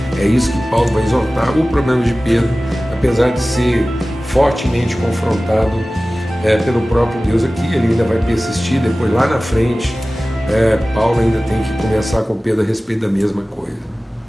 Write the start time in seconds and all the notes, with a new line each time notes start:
Already playing: C2 C3 E3 C4 E4 G4 C5 E5 G5
0.00 G3
0.11 C3 E3 G3 C4 E4 C5, snare, open hi-hat
0.37 B5
0.44 E3 G3 C4 E4 C5 A5, kick, open hi-hat
0.60 G3 C4 E4, snare
0.77 C2 C3 G3 C4 E4 C5, open hi-hat
0.93 G3 C4 E4
1.08 E3 G3 C4 E4 C5 G5, open hi-hat
1.42 C3 E3 G3 C4 E4 C5, snare, open hi-hat
1.72 E3 E4 C5, kick, open hi-hat
1.76 G3 C4 E4 G5
1.90 G3 C4 E4
2.06 C2 C3 E3 G3 C4 E4 G4 C5 E5 G5, kick, open hi-hat
2.37 C2 E3 G3 C4 G4 C5 E5 G5, open hi-hat
2.41 E4
2.55 G3 C4 E4
2.70 C3 E3 G3 C4 E4 C5, snare, open hi-hat
3.02 E3 G3 C4 E4 C5, kick, open hi-hat
3.08 G4
3.20 G3 C4 E4 A4
3.35 C2 C3 G3 C4 E4 G4 C5, open hi-hat
3.53 G3 C4 E4 A4
3.68 E3 G3 C4 E4 C5, open hi-hat
3.87 E5
4.00 C3 E3 G3 C4 E4 C5, snare, open hi-hat
4.32 E3 G3 C4 E4 C5, kick, open hi-hat
4.50 G3 C4 E4
4.65 F2 C3 F3 G3 A3 C4 F4 A4 C5 F5 G5, kick, crash
4.97 F2 F3 A3 C4 A4 C5 F5 G5, open hi-hat
5.02 F4
5.15 F3 A3 C4 F4
5.30 F2 C3 F3 G3 A3 C4 A4, snare, open hi-hat
5.34 F4
5.62 F3 A3 C4 A4 A5, kick, open hi-hat
5.67 F4
5.80 F3 A3 C4 F4
5.94 F2 F3 G3 C4 F4 A4, open hi-hat
6.12 F3 A3 C4 F4
6.27 F3 A3 C4 A4 G5, open hi-hat
6.32 F4
6.59 F2 C3 F3 G3 A3 C4 F4 A4, snare, open hi-hat
6.91 F3 A3 C4 A4, kick, open hi-hat
6.96 F4 G5
7.08 F3 A3 C4 F4
7.24 F2 C3 F3 G3 A3 C4 A4 C5 F5 G5, kick, open hi-hat
7.28 F4
7.57 F2 F3 A3 C4 F4 A4 C5 F5 G5, open hi-hat
7.74 F3 A3 C4 F4
7.89 F2 C3 F3 G3 A3 C4 F4 A4, snare, open hi-hat
8.22 F3 A3 C4 A4, kick, open hi-hat
8.26 F4 F5
8.39 F3 A3 C4 F4
8.55 F2 F3 G3 C4 F4 A4, open hi-hat
8.71 F3 A3 C4 F4
8.87 F3 A3 C4 F4 A4, open hi-hat
9.19 F2 C3 F3 G3 A3 C4 F4 A4, snare, open hi-hat
9.51 F3 A3 C4 A4, kick, open hi-hat
9.56 F4 C5
9.68 F3 A3 C4 F4
9.83 C2 C3 E3 G3 C4 E4 G4 C5 E5 G5, kick, crash
10.16 C2 E3 G3 C4 G4 C5 E5 G5, open hi-hat
10.20 E4
10.34 G3 C4 E4
10.48 C3 E3 G3 C4, snare, open hi-hat
10.52 E4 C5
10.81 E3 G3 C5 G5, kick, open hi-hat
10.86 C4 E4
10.99 G3 C4 E4, snare
11.13 C2 C3 G3 C4 E4 C5, open hi-hat
11.32 G3 C4 E4
11.46 E3 G3 C5 G5, open hi-hat
11.50 C4 E4
11.78 C3 E3 G3, snare, open hi-hat
11.83 C4 E4 C5
12.12 E3 C5, kick, open hi-hat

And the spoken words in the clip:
É isso que Paulo vai exortar. O problema de Pedro, apesar de ser fortemente confrontado é, pelo próprio Deus aqui, ele ainda vai persistir. Depois, lá na frente, é, Paulo ainda tem que conversar com Pedro a respeito da mesma coisa.